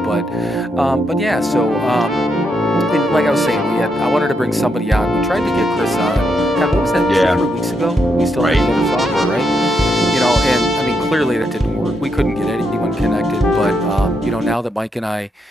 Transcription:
Already playing: tuba F2, flugelhorn F4, trumpet A#4
0.11 euphonium F3 D4
0.30 tuba A#1
0.52 euphonium F3 D4
0.73 tuba F2
0.91 euphonium F3 D4
1.10 euphonium F3 D4
1.28 tuba D2, flugelhorn F4, trumpet A4
1.51 euphonium F3 D4
1.67 tuba A1, flugelhorn D4, trumpet G4
1.93 euphonium F3 D4
2.09 tuba D2, flugelhorn F4, trumpet A4
2.29 flugelhorn G4, trumpet A#4
2.34 euphonium F3 D4
2.46 flugelhorn A4 A#4, trumpet D5
2.50 tuba A1, trumpet C#5
2.73 euphonium F3 D4
2.89 euphonium F3 D4, flugelhorn A#4, trumpet D5
3.08 tuba D2, flugelhorn A4, trumpet C#5
3.29 euphonium D4, flugelhorn A#4, trumpet D5
3.33 euphonium F3
3.47 flugelhorn F4, trumpet A4
3.51 tuba A1
3.58 trumpet G4
3.62 flugelhorn E4, trumpet A4
3.67 flugelhorn F4
3.74 euphonium F3 D4
3.90 tuba D2, flugelhorn F4, trumpet A4
4.15 euphonium F3 D4
4.36 tuba A1
4.55 euphonium F3 D4
4.73 euphonium F3 D4
4.92 tuba A#1, flugelhorn F4, trumpet A4, kick
5.13 euphonium F3 D4
5.33 tuba F2, flugelhorn F4, snare
5.37 trumpet A#4
5.45 snare
5.54 euphonium F3 D4, snare
5.75 tuba A#1, flugelhorn F4, trumpet A4, snare
5.83 flugelhorn E4, trumpet G4, snare
5.91 flugelhorn F4, trumpet A4
5.96 euphonium F3 D4, snare
6.07 flugelhorn C#5, trumpet E5, snare
6.16 tuba F2, flugelhorn A#4, trumpet D5, kick
6.36 euphonium F3 D4, snare
6.54 euphonium F3 D4, flugelhorn A4, trumpet C#5, snare
6.72 tuba A#1, flugelhorn A#4, trumpet D5, kick
6.95 euphonium F3 D4, snare
7.14 tuba F2, snare
7.25 snare
7.35 euphonium F3 D4, snare
7.56 tuba A#1, snare
7.67 snare
7.78 euphonium F3 D4, snare
7.88 snare
7.97 tuba F2, kick
8.15 euphonium F3 D4, snare
8.36 euphonium F3 D4, snare
8.54 tuba D2, flugelhorn F4, trumpet A4, kick
8.69 flugelhorn G4, trumpet A#4
8.75 euphonium F3 D4, snare
8.83 trumpet A4
8.88 flugelhorn F4
8.97 tuba A1, flugelhorn F4, trumpet A#4, snare
9.06 flugelhorn A4, trumpet C#5, snare
9.13 flugelhorn G4, trumpet A#4
9.18 euphonium F3 D4, snare
9.26 flugelhorn G4, trumpet A#4
9.36 tuba D2, flugelhorn F4, trumpet A4, snare
9.50 snare
9.61 euphonium F3 D4, snare
9.69 snare
9.79 tuba A1, kick
10.00 euphonium F3 D4, snare
10.18 euphonium F3 D4, snare
10.36 tuba D2, kick
10.58 euphonium F3 D4, snare
10.77 tuba A1, snare
10.89 snare
10.98 euphonium F3 D4, snare
11.11 snare
11.19 tuba D2, snare
11.41 euphonium F3 D4, snare
11.53 snare
11.60 tuba A1, kick
11.80 euphonium F3 D4
11.84 snare
12.00 euphonium F3 D4, snare
12.11 flugelhorn A4
12.18 tuba D2, euphonium F3 D4, kick
12.25 flugelhorn G4
12.39 euphonium F3 D4, snare
12.56 tuba A1, euphonium F3 D4, snare
12.66 flugelhorn F4
12.79 euphonium F3 D4
12.84 flugelhorn E4
12.91 snare
12.98 tuba D2, euphonium F3 D4, kick, snare
13.04 flugelhorn F4
13.20 euphonium F3 D4, snare
13.32 snare
13.40 tuba A1, euphonium F3 D4, flugelhorn G4, kick
13.51 snare
13.62 euphonium F3 D4, flugelhorn A4, snare
13.69 snare
13.79 euphonium F3 D4, snare
13.89 snare
13.98 tuba D2, euphonium F3 D4, kick
14.21 euphonium F3 D4, snare
14.40 tuba A1, euphonium D4, snare
14.44 euphonium F3

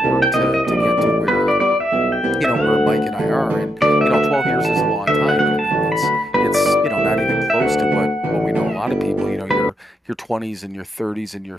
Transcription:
Already playing: pedal steel guitar A5
0.02 tuba C2, hollow-body jazz guitar C3 G3 A#3 D#4 G4
0.22 pedal steel guitar G5
0.34 tuba C2, hollow-body jazz guitar C3 G3 A#3 D#4 G4, pedal steel guitar D#5
0.54 pedal steel guitar D#5
0.65 tuba A#1, hollow-body jazz guitar C3 G3 A#3 D#4 G4, pedal steel guitar D#5
0.76 pedal steel guitar D5
0.97 tuba A1, hollow-body jazz guitar C3 G3 A#3 D#4 G4
1.28 tuba G1, hollow-body jazz guitar G3 B3 E4 G4, pedal steel guitar B4
1.48 pedal steel guitar D5
1.60 hollow-body jazz guitar G3 B3 E4 G4, pedal steel guitar D5
1.80 pedal steel guitar E5
1.92 tuba B1, hollow-body jazz guitar G3 B3 E4 G4
2.12 pedal steel guitar G5
2.23 tuba C2, hollow-body jazz guitar G3 B3 E4 G4
2.44 pedal steel guitar E5
2.54 tuba D2, hollow-body jazz guitar D3 F#3 A3 D4 F#4 B4, pedal steel guitar F#5
2.86 hollow-body jazz guitar D3 F#3 A3 D4 F#4 B4
3.18 tuba A1, hollow-body jazz guitar D3 F#3 A3 D4 F#4 B4
3.49 hollow-body jazz guitar D3 F#3 A3 D4 F#4 B4
3.81 tuba D2, hollow-body jazz guitar D3 F#3 A3 D4 F#4 B4, pedal steel guitar D5
4.01 pedal steel guitar E5
4.13 hollow-body jazz guitar D3 F#3 A3 D4 F#4 B4, pedal steel guitar E5
4.33 pedal steel guitar F#5
4.44 tuba A1, hollow-body jazz guitar D3 F#3 A3 D4 F#4 B4
4.65 pedal steel guitar A5
4.75 hollow-body jazz guitar D3 F#3 A3 D4 F#4 B4
5.07 tuba D2, hollow-body jazz guitar D3 F#3 A3 D4 F#4 B4, pedal steel guitar E5
5.29 pedal steel guitar F#5
5.39 hollow-body jazz guitar D3 F#3 A3 D4 F#4 B4, pedal steel guitar F#5
5.59 pedal steel guitar A5
5.70 tuba A1, hollow-body jazz guitar D3 F#3 A3 D4 F#4 B4
5.92 pedal steel guitar B5
6.02 hollow-body jazz guitar D3 F#3 A3 D4 F#4 B4
6.34 tuba G1, hollow-body jazz guitar G3 B3 E4 G4, pedal steel guitar B4
6.54 pedal steel guitar D5
6.66 hollow-body jazz guitar G3 B3 E4 G4, pedal steel guitar D5
6.86 pedal steel guitar E5
6.97 tuba C2, hollow-body jazz guitar C3 E3 A3 E4 G4
7.18 pedal steel guitar G5
7.29 hollow-body jazz guitar C3 E3 A3 E4 G4
7.50 pedal steel guitar E5
7.60 tuba D2, hollow-body jazz guitar D3 F#3 A3 D4 F#4 B4, pedal steel guitar F#5
7.91 hollow-body jazz guitar D3 F#3 A3 D4 F#4 B4
8.23 tuba A1, hollow-body jazz guitar D3 F#3 A3 D4 F#4 B4
8.55 hollow-body jazz guitar D3 F#3 A3 D4 F#4 B4
8.86 tuba G1, hollow-body jazz guitar G3 B3 E4 G4
9.17 hollow-body jazz guitar G3 B3 E4 G4
9.49 tuba D2, hollow-body jazz guitar G3 B3 E4 G4, pedal steel guitar B4

